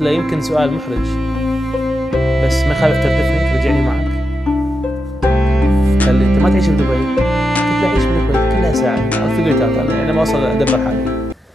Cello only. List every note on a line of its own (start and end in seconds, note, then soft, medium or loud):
0.00 0.58 C4 medium
0.61 2.16 C4 medium
2.15 4.47 E4 loud
5.26 5.67 A3 loud
5.66 6.83 G3 loud
6.82 7.22 C4 loud
7.21 7.99 D4 loud
7.98 8.30 C4 loud
8.30 8.38 A#3 medium
8.37 8.74 A3 medium
8.75 9.10 A3 medium
9.14 9.54 A3 loud
9.53 9.92 A#3 medium
9.91 11.07 A3 medium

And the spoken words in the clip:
له يمكن سؤال محرج بس ما يخالف تردفني ترجعني معك؟ قال لي أنت ما تعيش بدبي قلت له أعيش بالكويت كلها ساعة I'll figure it out أنا يعني ما أوصل أدبر حالي.